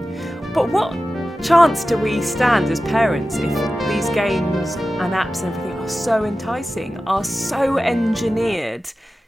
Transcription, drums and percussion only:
0.18 snare soft
0.42 concert bass drum medium
0.42 snare medium
0.67 snare medium
0.79 snare medium
0.91 concert bass drum medium
0.91 snare medium
1.27 snare medium
1.39 concert bass drum medium
1.39 crash soft
1.63 snare medium
1.87 concert bass drum medium
2.11 snare medium
2.34 concert bass drum medium
2.34 snare medium
2.59 snare medium
2.71 snare medium
2.83 concert bass drum medium
2.83 snare medium
3.19 snare medium
3.32 concert bass drum loud
3.32 crash soft
3.56 snare medium
3.79 concert bass drum medium
4.03 snare medium
4.28 concert bass drum medium
4.28 snare medium
4.52 snare medium
4.64 snare medium
4.75 concert bass drum medium
4.75 snare medium
5.11 snare medium
5.23 concert bass drum medium
5.23 crash soft
5.48 snare medium
5.72 concert bass drum medium
6.20 concert bass drum medium
6.20 snare medium
6.68 concert bass drum medium
6.68 snare medium
7.16 concert bass drum medium
7.16 crash medium
7.41 snare medium
7.65 concert bass drum medium
7.90 snare medium
8.14 concert bass drum medium
8.14 snare medium
8.38 snare medium
8.50 snare medium

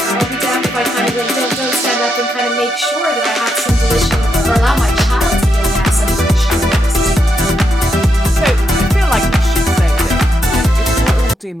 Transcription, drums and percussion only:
0.10 closed hi-hat medium
0.10 shaker soft
0.21 kick loud
0.21 snare medium
0.21 closed hi-hat medium
0.21 shaker soft
0.32 closed hi-hat medium
0.32 shaker soft
0.43 snare medium
0.43 open hi-hat loud
0.43 shaker medium
0.53 closed hi-hat soft
0.53 shaker soft
0.64 kick loud
0.64 snare medium
0.64 closed hi-hat medium
0.64 shaker soft
0.75 closed hi-hat soft
0.86 snare medium
0.86 open hi-hat loud
0.86 shaker medium
0.97 closed hi-hat medium
0.97 shaker soft
1.08 kick loud
1.08 snare medium
1.08 closed hi-hat medium
1.08 shaker soft
1.19 closed hi-hat medium
1.19 shaker soft
1.30 snare medium
1.30 open hi-hat loud
1.30 shaker medium
1.40 closed hi-hat medium
1.40 shaker soft
1.51 kick loud
1.51 snare medium
1.51 closed hi-hat medium
1.51 shaker soft
1.62 closed hi-hat soft
1.73 snare medium
1.73 open hi-hat loud
1.73 shaker medium
1.84 closed hi-hat medium
1.84 shaker soft
3.25 snare medium
3.36 snare medium
3.47 snare medium
3.58 snare medium
3.69 kick loud
3.69 closed hi-hat medium
3.69 crash loud
3.69 shaker soft
3.80 closed hi-hat medium
3.80 shaker soft
3.90 open hi-hat loud
3.90 shaker medium
4.01 closed hi-hat medium
4.01 shaker soft
4.12 kick loud
4.12 clap loud
4.12 closed hi-hat medium
4.12 shaker soft
4.23 closed hi-hat medium
4.23 shaker soft
4.34 open hi-hat loud
4.34 shaker medium
4.45 closed hi-hat medium
4.45 shaker soft
4.56 kick loud
4.56 closed hi-hat medium
4.56 shaker soft
4.67 closed hi-hat medium
4.67 shaker soft
4.77 kick medium
4.77 open hi-hat loud
4.77 shaker medium
4.88 closed hi-hat medium
4.88 shaker soft
4.99 kick loud
4.99 clap loud
4.99 closed hi-hat medium
4.99 shaker soft
5.10 closed hi-hat medium
5.10 shaker soft
5.21 open hi-hat loud
5.21 shaker medium
5.32 closed hi-hat medium
5.32 shaker soft
5.43 kick loud
5.43 closed hi-hat medium
5.43 shaker soft
5.54 closed hi-hat medium
5.54 shaker soft
5.64 open hi-hat loud
5.64 shaker medium
5.75 closed hi-hat medium
5.75 shaker soft
5.86 kick loud
5.86 clap loud
5.86 closed hi-hat medium
5.86 shaker soft
5.97 closed hi-hat medium
5.97 shaker soft
6.08 open hi-hat loud
6.08 shaker medium
6.19 closed hi-hat medium
6.19 shaker soft
6.30 kick loud
6.30 closed hi-hat medium
6.30 shaker soft
6.40 closed hi-hat medium
6.40 shaker soft
6.51 clap medium
6.51 open hi-hat loud
6.51 shaker medium
6.62 closed hi-hat medium
6.62 shaker soft
6.73 kick loud
6.73 clap loud
6.73 closed hi-hat medium
6.73 shaker soft
6.84 closed hi-hat medium
6.84 shaker soft
6.95 open hi-hat loud
6.95 shaker medium
7.06 open hi-hat medium
7.06 shaker soft
7.17 kick loud
7.17 closed hi-hat medium
7.17 shaker soft
7.27 closed hi-hat medium
7.27 shaker soft
7.38 open hi-hat loud
7.38 shaker medium
7.49 closed hi-hat medium
7.49 shaker soft
7.60 kick loud
7.60 clap loud
7.60 closed hi-hat medium
7.60 shaker soft
7.71 closed hi-hat soft
7.71 shaker soft
7.82 open hi-hat loud
7.82 shaker medium
7.93 closed hi-hat medium
7.93 shaker soft
8.04 kick loud
8.04 closed hi-hat medium
8.04 shaker soft
8.14 closed hi-hat soft
8.14 shaker soft
8.25 kick medium
8.25 open hi-hat loud
8.25 shaker medium
8.36 closed hi-hat medium
8.36 shaker soft
8.47 kick loud
8.47 clap loud
8.47 closed hi-hat medium
8.47 shaker soft
8.58 closed hi-hat medium
8.58 shaker soft
8.69 open hi-hat loud
8.69 shaker medium
8.80 closed hi-hat medium
8.80 shaker soft
8.90 kick loud
8.90 closed hi-hat medium
8.90 shaker soft
9.01 closed hi-hat medium
9.01 shaker soft
9.12 open hi-hat loud
9.12 shaker medium
9.23 closed hi-hat medium
9.23 shaker soft
9.34 kick loud
9.34 clap loud
9.34 closed hi-hat medium
9.34 shaker soft
9.45 closed hi-hat medium
9.45 shaker soft
9.56 open hi-hat loud
9.56 shaker medium
9.67 closed hi-hat medium
9.67 shaker soft
9.77 kick loud
9.77 closed hi-hat medium
9.77 shaker soft
9.88 closed hi-hat soft
9.88 shaker soft
9.99 clap medium
9.99 open hi-hat loud
9.99 shaker medium
10.10 closed hi-hat medium
10.10 shaker soft
10.21 kick loud
10.21 clap loud
10.21 closed hi-hat medium
10.21 shaker soft
10.32 closed hi-hat medium
10.32 shaker soft
10.43 open hi-hat loud
10.43 shaker medium
10.54 open hi-hat medium
10.54 shaker soft
10.64 kick loud
10.64 closed hi-hat medium
10.64 ride medium
10.64 shaker soft
10.75 closed hi-hat soft
10.75 shaker soft
10.86 open hi-hat loud
10.86 ride medium
10.86 shaker medium
10.97 closed hi-hat soft
10.97 shaker soft
11.08 kick loud
11.08 clap loud
11.08 closed hi-hat medium
11.08 ride medium
11.08 shaker soft
11.19 closed hi-hat medium
11.19 shaker soft
11.30 open hi-hat loud
11.30 ride medium
11.30 shaker medium

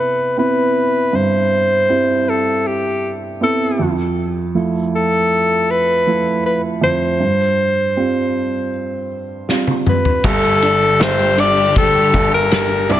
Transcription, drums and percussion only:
9.49 snare soft
9.67 high tom soft
9.87 mid tom medium
10.05 floor tom medium
10.24 kick loud
10.24 crash medium
10.62 ride medium
11.01 snare loud
11.01 ride medium
11.19 ride soft
11.38 ride medium
11.76 kick loud
11.76 ride medium
12.14 kick medium
12.14 ride medium
12.51 snare loud
12.51 ride medium
12.90 ride medium

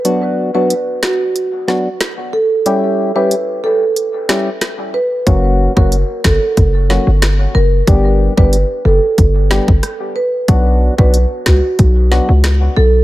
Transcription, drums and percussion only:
0.05 closed hi-hat medium
0.70 closed hi-hat medium
1.03 cross-stick medium
1.03 snare loud
1.36 closed hi-hat medium
1.68 snare medium
2.01 cross-stick loud
2.01 snare loud
2.01 closed hi-hat medium
2.66 closed hi-hat medium
3.31 closed hi-hat medium
3.96 closed hi-hat medium
4.29 cross-stick medium
4.29 snare loud
4.61 cross-stick medium
4.61 snare medium
4.61 closed hi-hat medium
5.27 kick loud
5.27 closed hi-hat medium
5.77 kick loud
5.92 closed hi-hat medium
6.24 kick loud
6.24 cross-stick medium
6.24 snare loud
6.57 kick medium
6.57 closed hi-hat medium
6.90 snare medium
7.22 cross-stick medium
7.22 snare loud
7.22 closed hi-hat medium
7.87 kick loud
7.87 closed hi-hat medium
8.38 kick medium
8.53 closed hi-hat medium
9.18 kick medium
9.18 closed hi-hat medium
9.51 cross-stick medium
9.51 snare loud
9.68 kick loud
9.83 cross-stick medium
9.83 closed hi-hat medium
10.48 kick loud
10.48 closed hi-hat medium
10.98 kick medium
11.14 closed hi-hat medium
11.46 kick loud
11.46 cross-stick medium
11.46 snare loud
11.79 kick medium
11.79 closed hi-hat medium
12.12 snare medium
12.44 cross-stick medium
12.44 snare loud
12.44 closed hi-hat medium

